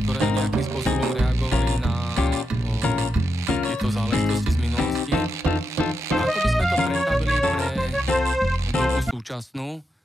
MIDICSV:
0, 0, Header, 1, 5, 480
1, 0, Start_track
1, 0, Tempo, 328407
1, 1736, Time_signature, 4, 2, 24, 8
1, 13314, End_track
2, 0, Start_track
2, 0, Title_t, "Accordion"
2, 0, Program_c, 0, 21
2, 8929, Note_on_c, 0, 72, 90
2, 9179, Note_off_c, 0, 72, 0
2, 9180, Note_on_c, 0, 75, 105
2, 9624, Note_off_c, 0, 75, 0
2, 9656, Note_on_c, 0, 77, 95
2, 9879, Note_off_c, 0, 77, 0
2, 9913, Note_on_c, 0, 77, 96
2, 10017, Note_off_c, 0, 77, 0
2, 10140, Note_on_c, 0, 73, 89
2, 10346, Note_off_c, 0, 73, 0
2, 10368, Note_on_c, 0, 73, 102
2, 10477, Note_off_c, 0, 73, 0
2, 10619, Note_on_c, 0, 73, 92
2, 11064, Note_off_c, 0, 73, 0
2, 11111, Note_on_c, 0, 70, 81
2, 11216, Note_off_c, 0, 70, 0
2, 11361, Note_on_c, 0, 72, 88
2, 11463, Note_off_c, 0, 72, 0
2, 11598, Note_on_c, 0, 73, 94
2, 11701, Note_off_c, 0, 73, 0
2, 11831, Note_on_c, 0, 72, 97
2, 12494, Note_off_c, 0, 72, 0
2, 12805, Note_on_c, 0, 72, 92
2, 13015, Note_off_c, 0, 72, 0
2, 13044, Note_on_c, 0, 72, 85
2, 13146, Note_off_c, 0, 72, 0
2, 13314, End_track
3, 0, Start_track
3, 0, Title_t, "Clean electric guitar"
3, 0, Program_c, 1, 27
3, 314, Note_on_c, 1, 60, 77
3, 323, Note_on_c, 1, 63, 68
3, 333, Note_on_c, 1, 70, 86
3, 641, Note_off_c, 1, 60, 0
3, 646, Note_off_c, 1, 63, 0
3, 651, Note_off_c, 1, 70, 0
3, 1259, Note_on_c, 1, 60, 71
3, 1263, Note_on_c, 1, 63, 59
3, 1269, Note_on_c, 1, 68, 85
3, 1594, Note_off_c, 1, 60, 0
3, 1594, Note_off_c, 1, 63, 0
3, 1598, Note_off_c, 1, 68, 0
3, 2219, Note_on_c, 1, 61, 70
3, 2229, Note_on_c, 1, 65, 65
3, 2240, Note_on_c, 1, 70, 76
3, 2555, Note_off_c, 1, 61, 0
3, 2556, Note_off_c, 1, 65, 0
3, 2558, Note_off_c, 1, 70, 0
3, 3180, Note_on_c, 1, 61, 78
3, 3188, Note_on_c, 1, 67, 82
3, 3190, Note_on_c, 1, 65, 62
3, 3514, Note_off_c, 1, 61, 0
3, 3515, Note_off_c, 1, 65, 0
3, 3517, Note_off_c, 1, 67, 0
3, 4149, Note_on_c, 1, 61, 77
3, 4157, Note_on_c, 1, 65, 72
3, 4157, Note_on_c, 1, 70, 91
3, 4478, Note_off_c, 1, 61, 0
3, 4480, Note_off_c, 1, 65, 0
3, 4482, Note_off_c, 1, 70, 0
3, 5094, Note_on_c, 1, 61, 74
3, 5100, Note_on_c, 1, 65, 69
3, 5112, Note_on_c, 1, 70, 78
3, 5120, Note_on_c, 1, 77, 63
3, 5325, Note_off_c, 1, 77, 0
3, 5337, Note_on_c, 1, 73, 68
3, 5430, Note_off_c, 1, 61, 0
3, 5435, Note_off_c, 1, 65, 0
3, 5437, Note_off_c, 1, 70, 0
3, 5559, Note_off_c, 1, 73, 0
3, 6027, Note_on_c, 1, 60, 78
3, 6039, Note_on_c, 1, 63, 71
3, 6046, Note_on_c, 1, 68, 83
3, 6376, Note_off_c, 1, 60, 0
3, 6383, Note_off_c, 1, 63, 0
3, 6384, Note_off_c, 1, 68, 0
3, 6990, Note_on_c, 1, 60, 74
3, 6997, Note_on_c, 1, 63, 69
3, 7010, Note_on_c, 1, 67, 89
3, 7338, Note_off_c, 1, 60, 0
3, 7341, Note_off_c, 1, 63, 0
3, 7348, Note_off_c, 1, 67, 0
3, 7496, Note_on_c, 1, 63, 96
3, 7500, Note_on_c, 1, 65, 81
3, 7513, Note_on_c, 1, 69, 84
3, 7650, Note_off_c, 1, 65, 0
3, 7652, Note_off_c, 1, 63, 0
3, 7653, Note_off_c, 1, 69, 0
3, 7983, Note_on_c, 1, 65, 94
3, 7993, Note_on_c, 1, 63, 95
3, 7998, Note_on_c, 1, 69, 78
3, 8133, Note_off_c, 1, 65, 0
3, 8139, Note_off_c, 1, 69, 0
3, 8140, Note_off_c, 1, 63, 0
3, 8470, Note_on_c, 1, 63, 89
3, 8481, Note_on_c, 1, 65, 91
3, 8481, Note_on_c, 1, 69, 76
3, 8619, Note_off_c, 1, 63, 0
3, 8619, Note_off_c, 1, 69, 0
3, 8623, Note_off_c, 1, 65, 0
3, 8933, Note_on_c, 1, 63, 85
3, 8943, Note_on_c, 1, 65, 84
3, 8950, Note_on_c, 1, 69, 77
3, 9089, Note_off_c, 1, 63, 0
3, 9091, Note_off_c, 1, 65, 0
3, 9092, Note_off_c, 1, 69, 0
3, 9906, Note_on_c, 1, 61, 68
3, 9913, Note_on_c, 1, 65, 59
3, 9925, Note_on_c, 1, 70, 65
3, 10237, Note_off_c, 1, 61, 0
3, 10241, Note_off_c, 1, 65, 0
3, 10243, Note_off_c, 1, 70, 0
3, 10863, Note_on_c, 1, 61, 61
3, 10869, Note_on_c, 1, 65, 55
3, 10872, Note_on_c, 1, 69, 71
3, 11196, Note_off_c, 1, 61, 0
3, 11197, Note_off_c, 1, 65, 0
3, 11200, Note_off_c, 1, 69, 0
3, 11810, Note_on_c, 1, 60, 68
3, 11820, Note_on_c, 1, 65, 59
3, 11833, Note_on_c, 1, 69, 74
3, 12149, Note_off_c, 1, 60, 0
3, 12154, Note_off_c, 1, 65, 0
3, 12161, Note_off_c, 1, 69, 0
3, 12776, Note_on_c, 1, 60, 67
3, 12787, Note_on_c, 1, 65, 55
3, 12787, Note_on_c, 1, 69, 72
3, 13113, Note_off_c, 1, 60, 0
3, 13115, Note_off_c, 1, 65, 0
3, 13118, Note_off_c, 1, 69, 0
3, 13314, End_track
4, 0, Start_track
4, 0, Title_t, "Upright bass"
4, 0, Program_c, 2, 32
4, 0, Note_on_c, 2, 32, 94
4, 201, Note_off_c, 2, 32, 0
4, 294, Note_on_c, 2, 32, 84
4, 679, Note_off_c, 2, 32, 0
4, 769, Note_on_c, 2, 39, 85
4, 1156, Note_off_c, 2, 39, 0
4, 1243, Note_on_c, 2, 36, 83
4, 1440, Note_off_c, 2, 36, 0
4, 1730, Note_on_c, 2, 34, 85
4, 2116, Note_off_c, 2, 34, 0
4, 2217, Note_on_c, 2, 34, 80
4, 2600, Note_off_c, 2, 34, 0
4, 2693, Note_on_c, 2, 41, 87
4, 3078, Note_off_c, 2, 41, 0
4, 3176, Note_on_c, 2, 37, 84
4, 3367, Note_off_c, 2, 37, 0
4, 3657, Note_on_c, 2, 34, 100
4, 4040, Note_off_c, 2, 34, 0
4, 4134, Note_on_c, 2, 34, 78
4, 4518, Note_off_c, 2, 34, 0
4, 4606, Note_on_c, 2, 41, 87
4, 4993, Note_off_c, 2, 41, 0
4, 5085, Note_on_c, 2, 37, 83
4, 5281, Note_off_c, 2, 37, 0
4, 5567, Note_on_c, 2, 32, 97
4, 5954, Note_off_c, 2, 32, 0
4, 6057, Note_on_c, 2, 32, 88
4, 6440, Note_off_c, 2, 32, 0
4, 6543, Note_on_c, 2, 39, 85
4, 6923, Note_off_c, 2, 39, 0
4, 7016, Note_on_c, 2, 36, 88
4, 7207, Note_off_c, 2, 36, 0
4, 7490, Note_on_c, 2, 41, 86
4, 7670, Note_off_c, 2, 41, 0
4, 7969, Note_on_c, 2, 41, 86
4, 8150, Note_off_c, 2, 41, 0
4, 8457, Note_on_c, 2, 41, 84
4, 8634, Note_off_c, 2, 41, 0
4, 8931, Note_on_c, 2, 41, 91
4, 9111, Note_off_c, 2, 41, 0
4, 9417, Note_on_c, 2, 34, 89
4, 9608, Note_off_c, 2, 34, 0
4, 9657, Note_on_c, 2, 41, 77
4, 10232, Note_off_c, 2, 41, 0
4, 10378, Note_on_c, 2, 34, 86
4, 10761, Note_off_c, 2, 34, 0
4, 10856, Note_on_c, 2, 41, 79
4, 11240, Note_off_c, 2, 41, 0
4, 11335, Note_on_c, 2, 29, 93
4, 11528, Note_off_c, 2, 29, 0
4, 11589, Note_on_c, 2, 36, 80
4, 12160, Note_off_c, 2, 36, 0
4, 12297, Note_on_c, 2, 29, 87
4, 12681, Note_off_c, 2, 29, 0
4, 12780, Note_on_c, 2, 36, 87
4, 13163, Note_off_c, 2, 36, 0
4, 13257, Note_on_c, 2, 34, 92
4, 13314, Note_off_c, 2, 34, 0
4, 13314, End_track
5, 0, Start_track
5, 0, Title_t, "Drums"
5, 287, Note_on_c, 9, 73, 64
5, 299, Note_on_c, 9, 65, 90
5, 303, Note_on_c, 9, 63, 81
5, 433, Note_off_c, 9, 73, 0
5, 445, Note_off_c, 9, 65, 0
5, 449, Note_off_c, 9, 63, 0
5, 536, Note_on_c, 9, 65, 82
5, 539, Note_on_c, 9, 73, 69
5, 682, Note_off_c, 9, 65, 0
5, 685, Note_off_c, 9, 73, 0
5, 773, Note_on_c, 9, 74, 70
5, 780, Note_on_c, 9, 66, 91
5, 788, Note_on_c, 9, 63, 32
5, 788, Note_on_c, 9, 64, 76
5, 919, Note_off_c, 9, 74, 0
5, 927, Note_off_c, 9, 66, 0
5, 934, Note_off_c, 9, 63, 0
5, 934, Note_off_c, 9, 64, 0
5, 1036, Note_on_c, 9, 66, 60
5, 1182, Note_off_c, 9, 66, 0
5, 1260, Note_on_c, 9, 73, 66
5, 1261, Note_on_c, 9, 63, 74
5, 1261, Note_on_c, 9, 64, 66
5, 1267, Note_on_c, 9, 66, 69
5, 1406, Note_off_c, 9, 73, 0
5, 1407, Note_off_c, 9, 63, 0
5, 1407, Note_off_c, 9, 64, 0
5, 1413, Note_off_c, 9, 66, 0
5, 1497, Note_on_c, 9, 73, 67
5, 1504, Note_on_c, 9, 66, 101
5, 1643, Note_off_c, 9, 73, 0
5, 1650, Note_off_c, 9, 66, 0
5, 1730, Note_on_c, 9, 74, 62
5, 1741, Note_on_c, 9, 65, 69
5, 1747, Note_on_c, 9, 63, 31
5, 1747, Note_on_c, 9, 64, 63
5, 1876, Note_off_c, 9, 74, 0
5, 1888, Note_off_c, 9, 65, 0
5, 1894, Note_off_c, 9, 63, 0
5, 1894, Note_off_c, 9, 64, 0
5, 2214, Note_on_c, 9, 65, 63
5, 2214, Note_on_c, 9, 73, 66
5, 2226, Note_on_c, 9, 63, 82
5, 2360, Note_off_c, 9, 65, 0
5, 2360, Note_off_c, 9, 73, 0
5, 2372, Note_off_c, 9, 63, 0
5, 2444, Note_on_c, 9, 65, 68
5, 2450, Note_on_c, 9, 73, 72
5, 2590, Note_off_c, 9, 65, 0
5, 2596, Note_off_c, 9, 73, 0
5, 2682, Note_on_c, 9, 65, 63
5, 2693, Note_on_c, 9, 74, 72
5, 2704, Note_on_c, 9, 63, 30
5, 2704, Note_on_c, 9, 64, 74
5, 2828, Note_off_c, 9, 65, 0
5, 2839, Note_off_c, 9, 74, 0
5, 2850, Note_off_c, 9, 63, 0
5, 2850, Note_off_c, 9, 64, 0
5, 3163, Note_on_c, 9, 65, 66
5, 3163, Note_on_c, 9, 73, 65
5, 3180, Note_on_c, 9, 63, 80
5, 3309, Note_off_c, 9, 65, 0
5, 3309, Note_off_c, 9, 73, 0
5, 3326, Note_off_c, 9, 63, 0
5, 3394, Note_on_c, 9, 73, 65
5, 3400, Note_on_c, 9, 65, 64
5, 3540, Note_off_c, 9, 73, 0
5, 3546, Note_off_c, 9, 65, 0
5, 3631, Note_on_c, 9, 74, 61
5, 3655, Note_on_c, 9, 65, 63
5, 3668, Note_on_c, 9, 63, 34
5, 3668, Note_on_c, 9, 64, 63
5, 3777, Note_off_c, 9, 74, 0
5, 3801, Note_off_c, 9, 65, 0
5, 3814, Note_off_c, 9, 63, 0
5, 3814, Note_off_c, 9, 64, 0
5, 4116, Note_on_c, 9, 73, 70
5, 4121, Note_on_c, 9, 65, 62
5, 4141, Note_on_c, 9, 63, 83
5, 4263, Note_off_c, 9, 73, 0
5, 4267, Note_off_c, 9, 65, 0
5, 4287, Note_off_c, 9, 63, 0
5, 4357, Note_on_c, 9, 73, 75
5, 4359, Note_on_c, 9, 65, 67
5, 4503, Note_off_c, 9, 73, 0
5, 4505, Note_off_c, 9, 65, 0
5, 4591, Note_on_c, 9, 65, 63
5, 4596, Note_on_c, 9, 74, 70
5, 4619, Note_on_c, 9, 63, 31
5, 4619, Note_on_c, 9, 64, 76
5, 4737, Note_off_c, 9, 65, 0
5, 4742, Note_off_c, 9, 74, 0
5, 4765, Note_off_c, 9, 63, 0
5, 4765, Note_off_c, 9, 64, 0
5, 5069, Note_on_c, 9, 65, 68
5, 5075, Note_on_c, 9, 73, 68
5, 5099, Note_on_c, 9, 63, 78
5, 5099, Note_on_c, 9, 64, 65
5, 5215, Note_off_c, 9, 65, 0
5, 5221, Note_off_c, 9, 73, 0
5, 5245, Note_off_c, 9, 63, 0
5, 5245, Note_off_c, 9, 64, 0
5, 5311, Note_on_c, 9, 65, 70
5, 5329, Note_on_c, 9, 73, 64
5, 5457, Note_off_c, 9, 65, 0
5, 5475, Note_off_c, 9, 73, 0
5, 5548, Note_on_c, 9, 65, 63
5, 5563, Note_on_c, 9, 74, 65
5, 5582, Note_on_c, 9, 63, 32
5, 5695, Note_off_c, 9, 65, 0
5, 5709, Note_off_c, 9, 74, 0
5, 5728, Note_off_c, 9, 63, 0
5, 6041, Note_on_c, 9, 65, 61
5, 6048, Note_on_c, 9, 73, 68
5, 6053, Note_on_c, 9, 63, 84
5, 6187, Note_off_c, 9, 65, 0
5, 6194, Note_off_c, 9, 73, 0
5, 6199, Note_off_c, 9, 63, 0
5, 6271, Note_on_c, 9, 65, 66
5, 6286, Note_on_c, 9, 73, 68
5, 6418, Note_off_c, 9, 65, 0
5, 6432, Note_off_c, 9, 73, 0
5, 6522, Note_on_c, 9, 65, 67
5, 6526, Note_on_c, 9, 74, 68
5, 6534, Note_on_c, 9, 63, 33
5, 6534, Note_on_c, 9, 64, 72
5, 6668, Note_off_c, 9, 65, 0
5, 6672, Note_off_c, 9, 74, 0
5, 6680, Note_off_c, 9, 63, 0
5, 6680, Note_off_c, 9, 64, 0
5, 6996, Note_on_c, 9, 65, 66
5, 7011, Note_on_c, 9, 73, 64
5, 7020, Note_on_c, 9, 63, 77
5, 7142, Note_off_c, 9, 65, 0
5, 7158, Note_off_c, 9, 73, 0
5, 7166, Note_off_c, 9, 63, 0
5, 7240, Note_on_c, 9, 65, 70
5, 7252, Note_on_c, 9, 73, 67
5, 7386, Note_off_c, 9, 65, 0
5, 7399, Note_off_c, 9, 73, 0
5, 7482, Note_on_c, 9, 65, 89
5, 7485, Note_on_c, 9, 74, 87
5, 7491, Note_on_c, 9, 63, 95
5, 7628, Note_off_c, 9, 65, 0
5, 7631, Note_off_c, 9, 74, 0
5, 7637, Note_off_c, 9, 63, 0
5, 7960, Note_on_c, 9, 65, 86
5, 7966, Note_on_c, 9, 74, 94
5, 7973, Note_on_c, 9, 63, 105
5, 8106, Note_off_c, 9, 65, 0
5, 8112, Note_off_c, 9, 74, 0
5, 8119, Note_off_c, 9, 63, 0
5, 8442, Note_on_c, 9, 65, 92
5, 8447, Note_on_c, 9, 74, 97
5, 8451, Note_on_c, 9, 63, 95
5, 8588, Note_off_c, 9, 65, 0
5, 8594, Note_off_c, 9, 74, 0
5, 8597, Note_off_c, 9, 63, 0
5, 8922, Note_on_c, 9, 74, 94
5, 8926, Note_on_c, 9, 65, 89
5, 8927, Note_on_c, 9, 63, 89
5, 9069, Note_off_c, 9, 74, 0
5, 9072, Note_off_c, 9, 65, 0
5, 9074, Note_off_c, 9, 63, 0
5, 9424, Note_on_c, 9, 63, 31
5, 9570, Note_off_c, 9, 63, 0
5, 9885, Note_on_c, 9, 73, 66
5, 9907, Note_on_c, 9, 63, 80
5, 10031, Note_off_c, 9, 73, 0
5, 10054, Note_off_c, 9, 63, 0
5, 10140, Note_on_c, 9, 73, 64
5, 10286, Note_off_c, 9, 73, 0
5, 10368, Note_on_c, 9, 74, 66
5, 10389, Note_on_c, 9, 63, 30
5, 10514, Note_off_c, 9, 74, 0
5, 10535, Note_off_c, 9, 63, 0
5, 10859, Note_on_c, 9, 63, 74
5, 10862, Note_on_c, 9, 73, 62
5, 11006, Note_off_c, 9, 63, 0
5, 11008, Note_off_c, 9, 73, 0
5, 11091, Note_on_c, 9, 73, 66
5, 11237, Note_off_c, 9, 73, 0
5, 11331, Note_on_c, 9, 74, 66
5, 11342, Note_on_c, 9, 63, 30
5, 11477, Note_off_c, 9, 74, 0
5, 11488, Note_off_c, 9, 63, 0
5, 11813, Note_on_c, 9, 73, 66
5, 11815, Note_on_c, 9, 63, 79
5, 11959, Note_off_c, 9, 73, 0
5, 11961, Note_off_c, 9, 63, 0
5, 12066, Note_on_c, 9, 73, 66
5, 12212, Note_off_c, 9, 73, 0
5, 12300, Note_on_c, 9, 63, 33
5, 12306, Note_on_c, 9, 74, 66
5, 12446, Note_off_c, 9, 63, 0
5, 12452, Note_off_c, 9, 74, 0
5, 12773, Note_on_c, 9, 73, 65
5, 12777, Note_on_c, 9, 63, 77
5, 12919, Note_off_c, 9, 73, 0
5, 12923, Note_off_c, 9, 63, 0
5, 12999, Note_on_c, 9, 73, 65
5, 13146, Note_off_c, 9, 73, 0
5, 13246, Note_on_c, 9, 74, 65
5, 13269, Note_on_c, 9, 63, 33
5, 13314, Note_off_c, 9, 63, 0
5, 13314, Note_off_c, 9, 74, 0
5, 13314, End_track
0, 0, End_of_file